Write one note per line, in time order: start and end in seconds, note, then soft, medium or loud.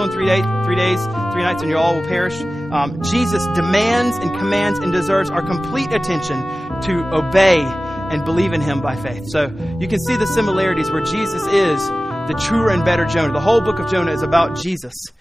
0.00 0.18 B2 medium
0.00 0.24 F#3 soft
0.00 0.22 G3 soft
0.00 0.23 B3 soft
0.00 0.24 C#4 soft
0.00 0.23 A4 medium
0.22 1.12 A2 medium
0.22 1.12 G4 medium
0.52 1.02 B3 soft
0.84 1.12 E4 soft
0.84 1.12 A4 soft
1.13 2.98 G2 soft
1.13 1.63 F4 medium
1.50 1.98 D4 soft
1.61 2.72 A#4 medium
1.80 2.28 D3 soft
2.11 2.59 A#3 soft
2.40 2.89 D3 soft
2.72 3.01 E3 soft
3.01 3.88 F2 medium
3.01 3.92 G#4 medium
3.32 3.79 C4 soft
3.61 3.88 F4 soft
3.61 3.88 G4 soft
3.91 6.66 G2 soft
3.91 4.37 F#4 medium
4.22 4.70 D4 soft
4.36 4.82 B4 medium
4.53 5.01 D3 soft
4.80 5.31 B3 soft
4.80 5.29 A4 medium
5.12 5.62 D3 soft
5.28 5.76 G4 medium
5.43 5.74 E3 soft
5.74 6.24 D3 soft
5.74 6.69 F#4 medium
6.05 6.56 B3 soft
6.37 6.70 D4 soft
6.69 9.56 C2 soft
6.69 9.07 E4 medium
7.02 7.53 C4 soft
7.34 7.85 G2 soft
7.65 8.16 B3 soft
7.97 8.49 G2 soft
8.29 8.62 A2 soft
8.61 9.14 G2 soft
8.94 9.47 B3 soft
9.26 9.59 E4 soft
9.60 12.28 E2 soft
9.82 10.20 B2 soft
10.05 10.43 B3 soft
10.05 10.54 B4 medium
10.29 10.66 D4 soft
10.52 10.88 E4 soft
10.52 11.44 A4 medium
10.74 11.11 G4 soft
10.98 11.34 E4 soft
11.20 11.56 G4 soft
11.42 11.79 E4 soft
11.42 12.12 G4 medium
11.65 12.01 D4 soft
11.88 12.24 B3 soft
12.10 12.32 B2 soft
12.10 12.32 E4 medium
12.33 14.63 D2 soft
12.33 12.80 D4 medium
12.55 12.92 A2 soft
12.78 13.15 B3 soft
12.78 13.25 E4 medium
13.03 13.39 D4 soft
13.24 14.63 D4 medium
13.24 13.61 E4 soft
13.50 13.85 F#4 soft
13.71 14.06 E4 soft
13.94 14.28 F#4 soft
14.16 14.50 E4 soft
14.38 14.63 D4 soft
14.59 14.63 B3 soft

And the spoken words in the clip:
them three days, three days, three nights, and you all will perish. Um, Jesus demands and commands and deserves our complete attention to obey and believe in Him by faith. So you can see the similarities where Jesus is the truer and better Jonah. The whole book of Jonah is about Jesus.